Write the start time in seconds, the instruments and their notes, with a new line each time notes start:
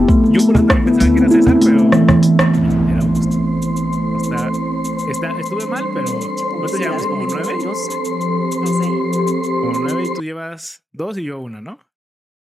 0.08 ambient pad D3 A3 E4, steel tongue drum A3, kick, cabasa
0.24 cajon slap, cabasa
0.39 open hi-hat, cabasa
0.55 cajon bass, cabasa
0.70 kick, cross-stick, cabasa
0.86 steel tongue drum B3, cabasa
1.00 upright bass D2, cajon slap, open hi-hat, cabasa
1.17 steel tongue drum C4, cabasa
1.31 steel tongue drum E4, cabasa
1.47 steel tongue drum C4, cajon bass, cabasa
1.62 steel tongue drum A3, open hi-hat, cabasa
1.78 cabasa
1.92 steel tongue drum E3, cross-stick, cabasa
2.08 steel tongue drum E3, cajon bass, cross-stick, cabasa
2.23 open hi-hat, cabasa
2.39 cross-stick, cajon slap, cabasa
2.53 ambient pad A3 E4 A4 C5, synth texture C4 C6, impact, cabasa
2.70 cabasa
3.01 cabasa
3.15 cabasa
3.31 cabasa
3.62 cabasa
3.76 cabasa
3.93 cabasa
4.23 cabasa
4.38 cabasa
4.54 cabasa
4.84 cabasa
4.98 ambient pad G3 D4 A4, cabasa
5.15 cabasa
5.45 cabasa
5.60 cabasa
5.76 cabasa
6.06 cabasa
6.21 cabasa
6.37 cabasa
6.68 cabasa
6.82 cabasa
6.98 cabasa
7.29 cabasa
7.42 ambient pad F3 C4 G4, cabasa
7.60 cabasa
7.90 cabasa
8.05 cabasa
8.21 cabasa
8.51 cabasa
8.66 cabasa
8.82 cabasa
9.13 cabasa
9.27 cabasa
9.44 cabasa
9.74 cabasa
9.88 ambient pad D3 A3 E4 F4, cabasa
10.05 cabasa